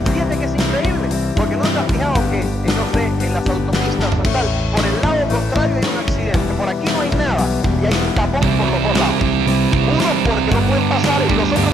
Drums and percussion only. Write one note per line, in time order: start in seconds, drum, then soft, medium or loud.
0.06 kick loud
0.06 open hi-hat medium
0.32 open hi-hat soft
0.58 snare loud
0.58 open hi-hat medium
0.85 kick medium
0.85 open hi-hat soft
1.11 open hi-hat medium
1.37 kick medium
1.37 open hi-hat soft
1.63 snare medium
1.63 open hi-hat medium
1.89 kick medium
1.89 open hi-hat soft
2.15 kick loud
2.15 open hi-hat medium
2.42 open hi-hat soft
2.68 snare loud
2.68 open hi-hat medium
2.94 kick medium
2.94 open hi-hat soft
3.20 open hi-hat medium
3.46 kick medium
3.46 open hi-hat soft
3.73 snare medium
3.73 open hi-hat medium
4.00 snare medium
4.12 floor tom medium
4.25 kick loud
4.25 crash loud
4.77 snare loud
4.77 open hi-hat medium
5.03 kick medium
5.30 open hi-hat soft
5.56 kick medium
5.82 snare medium
5.82 open hi-hat soft
6.08 kick medium
6.34 kick loud
6.34 open hi-hat medium
6.86 snare loud
6.86 open hi-hat medium
7.12 kick medium
7.38 open hi-hat medium
7.64 kick medium
7.91 snare medium
7.91 open hi-hat medium
8.16 kick medium
8.43 kick loud
8.43 open hi-hat medium
8.95 snare loud
8.95 open hi-hat medium
9.21 kick medium
9.48 open hi-hat soft
9.73 kick medium
10.00 snare medium
10.00 open hi-hat soft
10.25 kick medium
10.52 kick loud
10.52 open hi-hat medium
11.04 snare loud
11.04 open hi-hat medium
11.30 kick medium
11.56 open hi-hat medium